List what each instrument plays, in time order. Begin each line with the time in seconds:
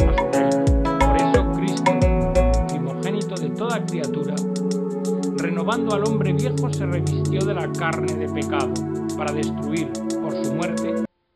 Already playing: kora A3, ambient pad E4 B4 C#5
0.00 analog synth bass E1, ambient pad E3, kora F#3, shaker
0.18 low woodblock, shaker
0.33 kora C#3, closed hi-hat, shaker
0.52 closed hi-hat, shaker
0.63 ambient pad B3
0.67 kick, closed hi-hat, shaker
0.85 kora E4, ambient pad F#4, shaker
1.00 analog synth bass A1, kora C#4, closed hi-hat, low woodblock, shaker
1.19 kora A3, ambient pad A4, closed hi-hat, shaker
1.34 kick, cross-stick, closed hi-hat, shaker
1.53 shaker
1.68 closed hi-hat, shaker
1.77 closed hi-hat
1.86 kora F#3, closed hi-hat, low woodblock, shaker
2.01 kora F#3, kick, closed hi-hat, shaker
2.20 analog synth bass D1, shaker
2.35 analog synth bass A1, kora F#3, closed hi-hat, shaker
2.54 closed hi-hat, shaker
2.69 ambient pad F#3, closed hi-hat, shaker
2.88 shaker
3.03 closed hi-hat, shaker
3.21 closed hi-hat, shaker
3.36 ambient pad G#4, closed hi-hat, shaker
3.56 ambient pad C#4, shaker
3.70 closed hi-hat, shaker
3.88 closed hi-hat, shaker
4.04 closed hi-hat, shaker
4.23 shaker
4.37 closed hi-hat, shaker
4.56 closed hi-hat, shaker
4.71 closed hi-hat, shaker
4.90 shaker
5.05 closed hi-hat, shaker
5.23 closed hi-hat, shaker
5.38 ambient pad F#2, closed hi-hat, shaker
5.51 ambient pad D3
5.58 shaker
5.72 closed hi-hat, shaker
5.90 closed hi-hat, shaker
5.95 ambient pad E4
6.06 closed hi-hat, shaker
6.25 shaker
6.33 ambient pad F#4
6.40 closed hi-hat, shaker
6.48 ambient pad A3
6.58 closed hi-hat, shaker
6.73 closed hi-hat, shaker
6.92 shaker
7.07 closed hi-hat, shaker
7.25 closed hi-hat, shaker
7.41 closed hi-hat, shaker
7.60 shaker
7.75 closed hi-hat, shaker
7.93 closed hi-hat, shaker
8.08 closed hi-hat, shaker
8.27 shaker
8.42 closed hi-hat, shaker
8.60 closed hi-hat, shaker
8.76 closed hi-hat, shaker
8.95 shaker
9.09 closed hi-hat, shaker
9.19 ambient pad C#5
9.28 closed hi-hat, shaker
9.43 closed hi-hat, shaker
9.62 shaker
9.77 closed hi-hat, shaker
9.91 ambient pad B4
9.95 closed hi-hat, shaker
10.10 closed hi-hat, shaker
10.30 shaker
10.44 closed hi-hat, shaker
10.62 closed hi-hat, shaker
10.78 closed hi-hat, shaker
10.97 shaker